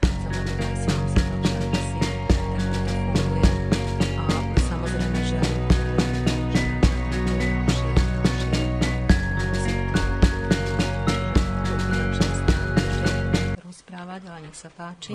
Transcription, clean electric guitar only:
X:1
M:4/4
L:1/8
Q:1/4=106
K:F#mix
V:1 name="Clean electric guitar" clef=bass
F,, F, A, C, F, A, C A, | F,, F, A, C, F, A, C A, | B,, F, B, B,, F, B, D B, | B,, F, B, B,, F, B, D B, |
F,, F, A, C, F, A, C A, | F,, F, A, C, F, A, C A, |]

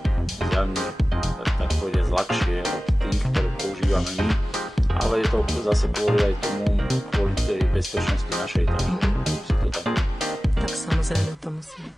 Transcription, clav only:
X:1
M:4/4
L:1/16
Q:1/4=127
K:Fdor
V:1 name="Clav"
[F,A,CEG] z2 [F,A,CEg]3 [F,A,CEG] z2 [F,A,CE]3 [F,A,CEg]4 | [F,B,CDA] z2 [F,B,CDA]3 [E,B,CDG] z2 [E,B,CB]3 [E,B,CG]4 | [F,A,CEG] z2 [F,A,CEg]3 [F,A,CEG] z2 [F,A,CE]3 [F,A,CEg]4 | [F,B,CDA] z2 [F,B,CDA]3 [E,B,CDG] z2 [E,B,CB]3 [E,B,CG]4 |
[F,A,CEG] z2 [F,A,CEg]3 [F,A,CEG] z2 [F,A,CE]3 [F,A,CEg]4 | [F,B,CDA] z2 [F,B,CDA]3 [E,B,CDG] z2 [E,B,CB]3 [E,B,CG]4 |]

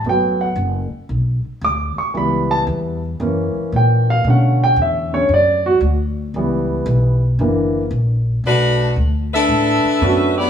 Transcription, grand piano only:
X:1
M:4/4
L:1/8
Q:"Swing" 1/4=114
K:Bm
V:1 name="Grand piano"
g f z4 d' c' | b a z4 g ^e | f g e c d F z2 | z8 |
z6 [A,B,CDF]2 |]
V:2 name="Grand piano"
[F,A,B,] z6 z | [E,G,B,]3 z [E,^A,C]4 | [D,A,C]3 [D,A,C] z4 | [E,G,B,]3 z [D,E,^A,] z3 |
z8 |]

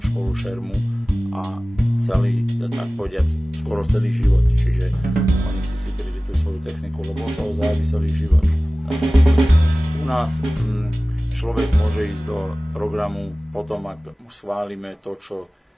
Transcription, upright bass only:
X:1
M:3/4
L:1/8
Q:"Swing" 1/4=171
K:Eb
V:1 name="Upright bass" clef=bass
B,,4 B,,2 | G,,4 B,,2 | B,,4- B,, z | E,,4 B,,2 |
B,,,6 | G,,,6 | E,,6 | E,,4- E,, D,, |
E,,4 D,,2 | E,,6 | B,,,6 | E,,6- |
E,,6 |]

